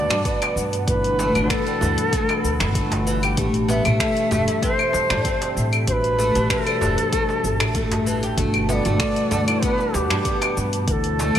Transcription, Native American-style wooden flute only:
Already playing: D5
0.87 B4
1.50 A4
3.69 E5
4.63 C5
5.88 C5
5.92 B4
6.50 A4
8.69 E5
8.73 D5
9.63 B4
9.94 G4
10.87 A4 B4

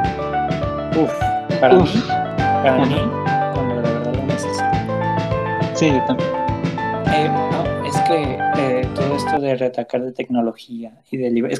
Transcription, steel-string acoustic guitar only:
0.04 A3 D4 E4, muted steel-string acoustic guitar stroke
0.64 D4
0.93 E4
1.23 A2
1.52 E4
1.82 F#4
2.11 D4
2.40 G2 D3 B3 D4 G4
2.68 D3
2.99 B3
3.29 D4
3.57 G2
3.87 D4
4.16 G4
4.45 B3
4.74 A2
5.04 E3
5.32 A3
5.62 C4
5.89 E2
6.19 C4
6.48 E4
6.78 A3
7.05 G2 D3 B3 D4 G4
7.37 D3
7.66 B3
7.94 D4
8.24 G2
8.55 D4
8.84 G4
9.14 B3

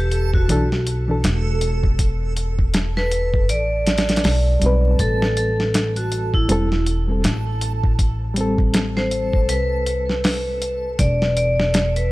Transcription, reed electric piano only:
0.48 E3 D4 A4
1.08 E3 D4 A4
4.59 G3 C4
4.66 B4
6.49 G3 C4 A4
7.08 G3 C4 A4
8.34 G3 C4
8.41 A4

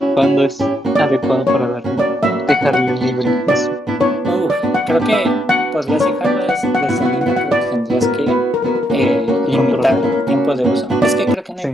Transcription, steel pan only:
0.95 D5
1.47 C#5
1.99 D5
2.23 E5
2.49 F#5
2.73 F#5
3.48 D5
4.01 C#5
4.50 D5
4.74 F#5
5.13 E5
5.49 F#5
6.00 C#5
6.25 D5
6.49 F#5
6.75 F#5
6.83 F#5
6.89 F#5
6.98 F#5
7.05 F#5
7.13 F#5
7.21 F#5
7.30 F#5
7.36 F#5
7.52 D5
8.02 A#4
8.28 B4
8.54 A#4
8.62 A#4
8.67 A#4
8.75 A#4
8.83 A#4
8.90 A#4
8.99 A#4
9.05 A#4
9.13 A#4
9.20 A#4
9.28 A#4
9.36 A#4
9.44 A#4
9.52 A#4
9.59 A#4
9.69 A#4
9.75 A#4
9.81 A#4
9.90 A#4
9.97 A#4
10.05 A#4
10.12 A#4
11.02 D5

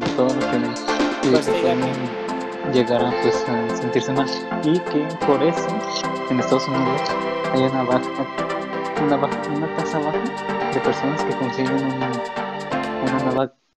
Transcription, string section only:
Already playing: D3 A3 D4 F4
1.47 F4 A4 C5 A5
5.22 G4 E5 C6
8.96 A#4 D5 A#5
12.71 F4 C5 A5

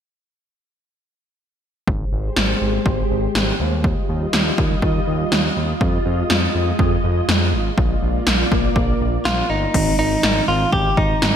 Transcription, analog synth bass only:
1.87 G#1
2.12 G#1
2.37 G#1
2.61 G#1
2.86 G#1
3.10 G#1
3.35 G#1
3.60 D#2
4.09 D#2
4.33 D#2
4.58 D#2
4.82 D#2
5.07 D#2
5.32 D#2
5.56 D#2
5.81 F2
6.06 F2
6.30 F2
6.55 F2
6.79 F2
7.04 F2
7.28 F2
7.53 G#1
7.78 A#1
8.02 A#1
8.27 A#1
8.52 A#1
8.76 A#1
9.01 A#1
9.25 A#1
9.50 G1
9.74 G#1
9.99 G#1
10.24 G#1
10.48 G#1
10.73 G#1
10.97 G#1
11.22 G#1

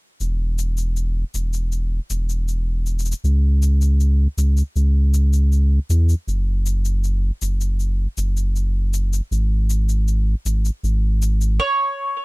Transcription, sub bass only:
0.20 E1
1.34 E1
2.10 E1
3.24 C#2
4.37 C#2
4.76 C#2
5.90 E2
6.27 F#1
7.42 F#1
8.17 F#1
9.31 G#1
10.45 G#1
10.83 G#1

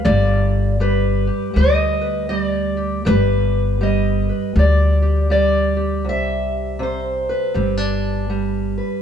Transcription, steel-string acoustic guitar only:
Already playing: F5
0.05 G3 D5
0.80 G3 B4
1.27 G4
1.54 G3 D#5
2.01 B4
2.29 G3 D#5
2.40 D5
2.77 G4
3.05 G3 B4
3.81 G3 D#5
4.29 B4
4.57 G3 D5
5.02 G4
5.30 G3 D5
5.77 G4
6.05 C3
6.09 E5
6.79 C3 C5
7.29 B4
7.54 G3 C4
7.77 D4
8.30 G3
8.78 B4

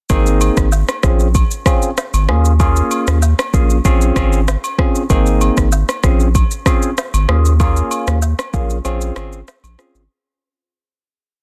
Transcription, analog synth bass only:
0.10 G#1
0.57 G#1
1.03 A#1
2.14 G#1
2.29 D#2
3.07 D#2
3.54 A#1
3.85 A#1
4.16 G#1
5.10 G#1
5.57 G#1
6.04 A#1
7.14 G#1
7.29 D#2
8.07 D#2
8.54 A#1
8.85 A#1
9.16 G#1
9.63 A#1
9.95 G#1

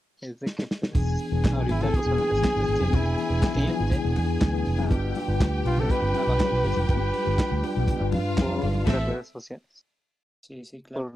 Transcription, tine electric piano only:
0.94 E3 B3 D4 G#4
1.31 E3 B3 D4 G#4
1.69 E3 B3 D4 E4
2.05 E3 B3 D4 G#4
2.55 E3 B3 D4 G#4
2.93 E3 B3 D4 G#4
3.30 E3 B3 D4 G#4
3.66 E3 B3 D4 E4
4.03 E3 B3 D4 G#4
4.53 E3 B3 D4 G#4
4.90 G3 D4 F4 B4
5.27 G3 D4 F4 B4
5.64 G3 D4 F4 B4
6.02 G3 D4 F4
6.51 G3 D4 F4 B4
6.89 G3 D4 F4 B4
7.25 G3 D4 F4 B4
7.63 G3 D4 F4 B4
8.00 G3 D4 F4 B4
8.49 G3 D4 F4 D5
8.87 A3 E4 G4 C5

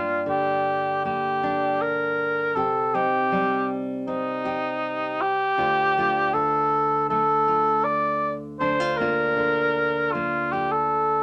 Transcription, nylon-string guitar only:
Already playing: G2 A#3 D4
0.26 D3
1.05 A#3
1.43 D4
2.56 C3 G4
2.94 C4 D#4
3.32 G3
4.07 C4
4.45 G4
5.58 D2 F4
5.97 A3 D4 F4
6.34 D3
7.10 A3
7.48 F4
8.60 D2 D4
8.80 F4
9.00 A#3 D4 F4
9.37 D3
10.15 A#3
10.53 F4

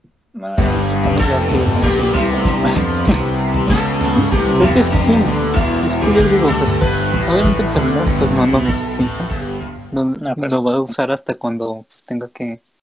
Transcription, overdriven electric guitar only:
0.58 G2
1.20 F2
1.83 A#2
2.13 C3
2.75 F3
3.07 C3
3.69 C#3
4.32 C3
4.63 F2
5.26 D3
5.57 E2
6.20 D3
6.82 G2
7.12 A2
7.74 D3
8.05 G2
8.36 B2
8.99 A2
9.31 G2
9.92 E2

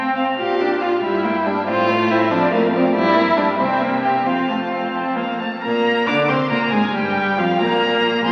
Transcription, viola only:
Already playing: C4
0.17 C4
0.38 F4
0.60 D4
0.82 F4
1.03 G3
1.25 A#3
1.46 G3
1.68 C4
1.88 A3
2.10 C4
2.31 F3
2.52 A3
2.73 F3
2.95 G3
3.15 A#3
3.37 G3
3.59 C4
3.81 A#3
4.04 C4
4.26 C4
4.49 A3
4.71 C4
4.94 C4
5.16 A#3
5.39 A3
5.62 A#3
6.07 D4
6.28 C4
6.50 A#3
6.72 G#3
6.93 G3
7.38 F3
7.61 A#3
8.25 F3

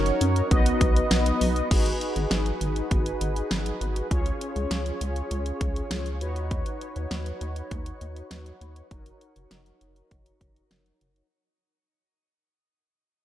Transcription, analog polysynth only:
Already playing: C#4 D#4 F#4 A#4 C#5
0.51 B3 D#4 F#4 B4 D#5
1.71 D#4 F#4 G#4 B4
4.11 C#4 F4 G#4 C#5
6.21 D#4 F#4 B4 C#5
8.91 D#4 F#4 A#4 C#5

